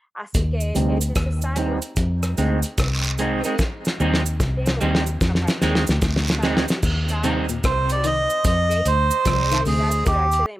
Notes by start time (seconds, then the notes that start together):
0.34 D#2, kick, closed hi-hat, cabasa
0.60 cabasa
0.75 D2 C3 G3 C4 D#4, closed hi-hat, cabasa
1.01 closed hi-hat, cabasa
1.15 D#2, kick, cross-stick, closed hi-hat, cabasa
1.42 cabasa
1.56 G3 C4 D#4, closed hi-hat, cabasa
1.82 closed hi-hat, cabasa
1.96 F2, kick, closed hi-hat, cabasa
2.23 cross-stick, cabasa
2.37 D2 G#3 C4 D#4, closed hi-hat, cabasa
2.62 closed hi-hat, cabasa
2.78 C2, kick, cross-stick, closed hi-hat, cabasa, long guiro
3.04 cabasa
3.18 G#3 C4 D#4, closed hi-hat, cabasa
3.44 G#3 C4 D#4, closed hi-hat, cabasa
3.59 kick, snare, cabasa
3.85 snare, cabasa
4.00 D#2 G3 C4 D#4, cabasa
4.14 snare
4.26 cabasa
4.40 C2, kick, snare, cabasa
4.66 snare, cabasa
4.81 D#2 G3 C4 D#4, cabasa
4.95 snare
5.06 cabasa
5.21 F2, kick, snare, cabasa
5.35 snare
5.48 snare, cabasa
5.62 D#2 G#3 C4 D#4, snare, cabasa
5.75 snare
5.87 D2, snare, cabasa
6.02 D2, kick, snare, cabasa, long guiro
6.16 snare
6.28 snare, cabasa
6.42 G#3 C4 D#4, snare, cabasa
6.57 snare
6.68 snare, cabasa
6.83 D#2, kick, crash, cabasa
7.09 closed hi-hat, cabasa
7.24 C3 G3 C4 D#4, closed hi-hat, cabasa
7.49 A#2, closed hi-hat, cabasa
7.64 C2 C3 C5, kick, cross-stick, closed hi-hat, cabasa
7.89 D5, closed hi-hat, cabasa
8.04 D#3 D#5, closed hi-hat, cabasa
8.30 cabasa
8.44 F2 D#5, kick, closed hi-hat, cabasa
8.71 closed hi-hat, cabasa
8.85 D2 C5, closed hi-hat, cabasa
9.11 cabasa
9.25 C2 F3, kick, cross-stick, closed hi-hat, cabasa, long guiro
9.51 D#3, closed hi-hat, cabasa
9.65 D2 C3 G#4, open hi-hat, cabasa
9.91 cabasa
10.06 D#2 G4, kick, closed hi-hat, cabasa
10.32 closed hi-hat, cabasa